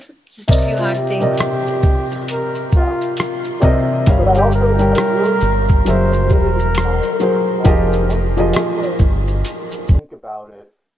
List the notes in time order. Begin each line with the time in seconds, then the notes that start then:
0.48 C3 C4 A#4 D5 D#5, kick, closed hi-hat, shaker
0.77 F4, shaker
0.94 G4, shaker
1.20 C3 C4 A#4 D5 D#5, shaker
1.37 cross-stick, closed hi-hat, shaker
1.67 shaker
1.83 kick, shaker
2.11 shaker
2.28 A#4, closed hi-hat, shaker
2.55 shaker
2.72 kick, shaker
2.76 F4
3.01 shaker
3.17 cross-stick, closed hi-hat, shaker
3.44 shaker
3.61 C3 C4 A#4 D5 D#5, kick, shaker
4.06 G1 G3 G4 A#4 C#5 F5, kick, closed hi-hat, shaker
4.35 G4, shaker
4.52 A#4, shaker
4.78 G3 G4 A#4 C#5 G5, shaker
4.95 cross-stick, closed hi-hat, shaker
5.24 shaker
5.41 G1, shaker
5.69 kick, shaker
5.85 F#1 F#3 F#4 G#4 A#4 E5, closed hi-hat, shaker
5.89 C5
6.13 shaker
6.30 E1, kick, shaker
6.34 A#4
6.59 shaker
6.75 cross-stick, closed hi-hat, shaker
7.03 shaker
7.20 F#3 F#4 G#4 A#4 C5, shaker
7.64 F1 F3 F4 G4 G#4 A#4 D#5, kick, closed hi-hat, shaker
7.93 shaker
8.10 shaker
8.37 F3 F4 G4 G#4 A#4 D#5, shaker
8.54 cross-stick, closed hi-hat, shaker
8.83 shaker
8.99 G1, kick, shaker
9.27 shaker
9.45 closed hi-hat, shaker
9.71 shaker
9.88 F1, kick, shaker